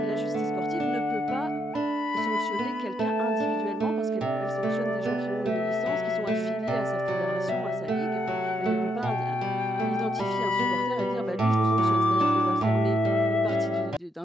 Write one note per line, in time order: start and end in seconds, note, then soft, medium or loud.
0.00 1.71 D3 soft
0.00 0.17 A3 soft
0.00 0.35 B3 soft
0.00 0.36 E5 soft
0.34 1.08 A3 soft
0.34 1.75 F#5 medium
0.80 1.56 D4 soft
1.28 2.01 A3 soft
1.74 2.43 D4 soft
1.74 3.01 B5 medium
2.17 2.83 A3 soft
2.59 3.00 B3 soft
2.99 3.65 A3 soft
2.99 3.95 A5 medium
3.40 4.06 D4 soft
3.80 4.22 A3 soft
4.21 6.63 C3 soft
4.21 5.42 D5 medium
4.63 5.29 A3 soft
5.05 5.46 B3 soft
5.46 6.11 A3 soft
5.46 6.59 E5 medium
5.86 6.51 F#3 soft
6.27 6.92 A3 soft
6.61 6.70 E5 soft
6.68 8.98 C3 soft
6.68 7.51 D5 medium
7.08 7.72 F#3 soft
7.48 7.88 G3 soft
7.48 7.92 E5 medium
7.88 8.50 A3 soft
7.88 9.03 F#5 medium
8.28 8.88 F#3 soft
8.65 9.03 A3 soft
9.03 11.34 B2 soft
9.03 10.21 G5 medium
9.41 10.03 G3 soft
9.80 10.19 A3 soft
10.19 10.82 G3 soft
10.19 11.12 B5 medium
10.59 11.22 B3 soft
10.99 11.38 G3 soft
11.39 12.59 A2 medium
11.39 12.65 D6 medium
11.78 12.19 F#3 soft
12.20 12.59 F#3 soft
12.20 12.59 D4 soft
12.61 13.89 A2 soft
12.61 13.93 E5 medium
13.05 13.47 G3 soft
13.48 13.89 G3 soft
13.48 13.90 C#4 soft
13.93 13.97 D3 soft
13.93 13.97 D5 soft